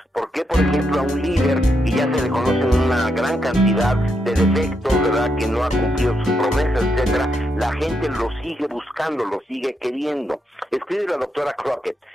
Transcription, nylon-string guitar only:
0.55 1.61 D3 medium
0.55 1.32 F#3 medium
0.55 1.32 A3 soft
0.55 1.32 C#4 medium
1.36 1.86 D#3 medium
1.36 1.86 A3 soft
1.36 1.87 C4 medium
1.64 2.69 B2 soft
1.91 2.41 D#3 soft
1.91 2.41 A3 medium
1.91 2.41 C4 medium
2.46 3.50 B3 soft
2.46 3.49 D4 soft
2.46 3.50 G4 medium
2.73 3.54 E3 medium
3.55 4.31 G3 medium
3.55 4.31 C#4 medium
3.55 4.31 E4 medium
3.82 4.87 A2 medium
4.36 4.71 G3 soft
4.36 4.71 C#4 soft
4.36 4.71 E4 medium
4.91 5.96 D3 medium
4.91 5.44 A3 medium
4.91 5.44 C#4 medium
4.91 5.44 F#4 medium
5.72 6.21 A3 medium
5.72 6.21 C#4 medium
5.72 6.22 F#4 medium
5.98 7.04 A2 soft
6.26 6.76 A3 medium
6.26 6.76 C#4 medium
6.26 6.76 F#4 medium
6.80 7.03 A3 soft
6.80 7.03 C#4 medium
6.80 7.03 F#4 medium
7.06 8.13 D3 medium
7.06 7.84 A3 soft
7.06 7.84 C#4 medium
7.06 7.84 F#4 medium
7.89 8.66 A3 medium
7.89 8.67 C#4 medium
7.89 8.67 F#4 medium
8.15 9.22 A2 soft
8.70 9.06 A3 soft
8.70 9.06 C#4 soft
8.70 9.06 F#4 medium

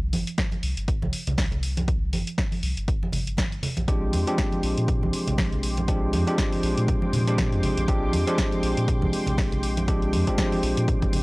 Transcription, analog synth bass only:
0.00 0.15 C2 loud
0.13 0.24 G1 loud
0.63 0.74 C2 loud
0.77 1.04 G1 medium
1.02 1.10 C2 medium
1.27 2.15 C2 medium
2.13 2.24 G1 loud
2.63 2.74 C2 loud
2.77 2.95 G1 medium
3.13 3.24 G1 loud
3.27 3.59 G1 loud
3.77 3.85 A#1 medium
3.88 4.15 A#1 loud
4.13 4.24 F2 loud
4.63 4.74 A#1 loud
4.77 5.04 A#2 medium
5.02 5.10 A#1 loud
5.27 6.15 A#1 medium
6.13 6.24 F2 loud
6.63 6.74 A#1 loud
6.77 6.95 A#2 medium
7.13 7.54 A#2 medium
7.52 7.60 F2 medium
7.63 7.74 G#1 medium
7.77 7.85 A#1 medium
7.88 8.15 A#1 loud
8.13 8.24 F2 loud
8.63 8.74 A#1 loud
8.77 9.04 A#2 medium
9.02 9.10 A#1 loud
9.27 10.15 A#1 medium
10.13 10.24 F2 loud
10.63 10.74 A#1 loud
10.77 10.95 A#2 medium
11.02 11.23 G#1 medium

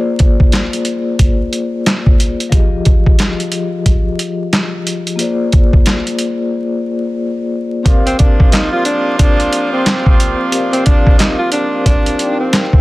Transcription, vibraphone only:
0.00 2.47 A#3 medium
0.00 2.47 F4 medium
0.00 2.48 G#4 medium
0.00 2.49 C5 medium
0.00 2.49 D5 medium
2.49 5.13 F3 medium
2.49 5.14 F4 medium
2.49 5.15 G4 medium
2.53 5.15 G#4 medium
2.53 5.16 D#5 medium
5.16 7.80 A#3 medium
5.16 7.81 F4 medium
5.16 7.81 G#4 medium
5.20 7.82 C5 medium
5.20 7.83 D5 medium
7.83 10.47 C4 medium
7.83 10.47 G4 medium
7.83 10.48 A#4 medium
7.83 10.48 D5 medium
7.88 10.49 C5 medium
7.88 10.50 F5 medium
10.50 12.14 C4 medium
10.50 12.15 G4 medium
10.50 12.15 A#4 medium
10.50 12.16 D5 medium
10.54 12.16 C5 medium
10.54 12.17 F5 medium
12.18 12.80 C4 medium
12.18 12.80 D#4 soft
12.18 12.80 G4 soft
12.18 12.80 A#4 soft
12.18 12.80 D5 soft
12.18 12.80 G5 medium

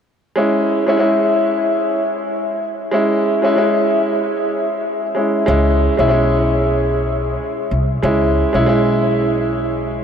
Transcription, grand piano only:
0.36 0.83 G#3 medium
0.36 0.84 C#4 medium
0.36 0.84 E4 medium
0.87 0.96 G#3 medium
0.87 0.97 C#4 medium
0.87 0.98 E4 loud
0.97 2.61 G#3 medium
0.97 2.62 C#4 medium
0.97 2.62 E4 loud
2.91 3.38 G#3 medium
2.91 3.39 C#4 medium
2.91 3.40 E4 loud
3.42 3.54 G#3 medium
3.42 3.55 C#4 medium
3.42 3.56 E4 loud
3.55 5.05 G#3 medium
3.55 5.06 C#4 medium
3.55 5.06 E4 loud
5.15 5.45 G#3 medium
5.15 5.46 C#4 medium
5.15 5.46 E4 medium
5.46 5.93 G#3 medium
5.46 5.94 C#4 medium
5.46 5.95 E4 medium
5.97 6.07 G#3 medium
5.97 6.08 C#4 medium
5.97 6.09 E4 loud
6.08 7.72 G#3 medium
6.08 7.73 C#4 medium
6.08 7.73 E4 loud
8.02 8.49 G#3 medium
8.02 8.50 C#4 medium
8.02 8.51 E4 medium
8.53 8.65 G#3 medium
8.53 8.66 C#4 medium
8.53 8.67 E4 loud
8.66 10.04 G#3 medium
8.66 10.04 C#4 medium
8.66 10.04 E4 loud

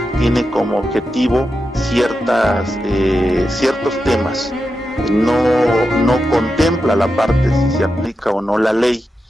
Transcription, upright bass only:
0.14 0.32 C2 medium
0.83 1.01 D#2 medium
1.29 1.65 C2 medium
1.75 1.93 A#1 medium
2.44 2.62 F2 medium
2.90 3.26 A#1 medium
3.36 3.54 A#1 medium
4.05 4.23 F2 medium
4.98 5.52 D#2 medium
5.67 6.13 A#1 medium
6.13 6.49 D#2 medium
6.59 7.13 F2 medium
7.28 7.74 C2 medium
7.74 8.05 F2 medium

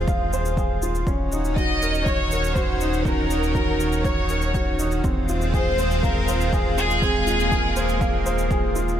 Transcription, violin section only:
1.57 2.03 D#5 loud
2.05 2.56 C#5 loud
2.56 3.06 C5 medium
3.06 4.05 A#4 medium
4.06 4.80 C#5 medium
5.53 6.00 C5 loud
6.03 6.53 A#4 medium
6.78 8.48 G#4 loud

